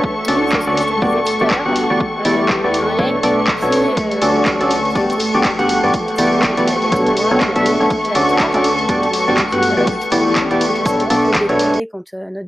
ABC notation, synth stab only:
X:1
M:4/4
L:1/16
Q:"Swing 16ths" 1/4=122
K:D
V:1 name="Synth stab"
z2 [D,CFAd]3 [D,CFAd] z2 [G,,B,FGd] z2 [G,,B,FGd] z [G,,B,FGf]2 [E,B,FGd] | z2 [E,B,EGd]3 [E,B,EGd] z2 [B,,B,DAc] z [B,,B,DAd] z2 [B,,B,DAc]2 z | z2 [D,CFAd]3 [D,CFAd] z2 [G,,B,FGd] z2 [G,,B,FGd] z [G,,B,FGf]2 [E,B,FGd] | z2 [E,B,EGd]3 [E,B,EGd] z2 [B,,B,DAc] z2 [B,,B,DAc] z [B,,B,DAe]2 [B,DAc] |
z2 [D,CFAd]3 [D,CFAd] z2 [G,,B,FGd] z2 [G,,B,FGd] z [G,,B,FGf]2 [E,B,FGd] | z2 [E,B,EGd]3 [E,B,EGd] z2 [B,,B,DAc] z [B,,B,DAd] z2 [B,,B,DAc]2 z |]